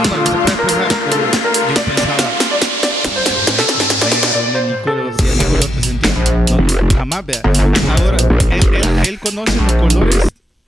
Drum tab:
CC |----------------|----------------|----------------|x---------------|
HH |x-x-x-o-x-x-x-o-|x-x-x-o-x-x-x-o-|x-x-x-o---------|x-x-x-o-x-x-x-o-|
CP |----------------|----------------|----------------|--------x-------|
SD |o---o---o---o---|o-o-o-o-o-o-o-o-|oooooooo--------|--------o-------|
BD |o---o---o---o---|o---o---o---o---|o---o-----------|o---------------|

CC |----------------|----------------|
HH |x-x-x-o-x-x-x-o-|x-x-x-o-x-x-x-o-|
CP |--------x-------|--------x-------|
SD |--------o-------|--------o-------|
BD |o---------o---o-|o---------------|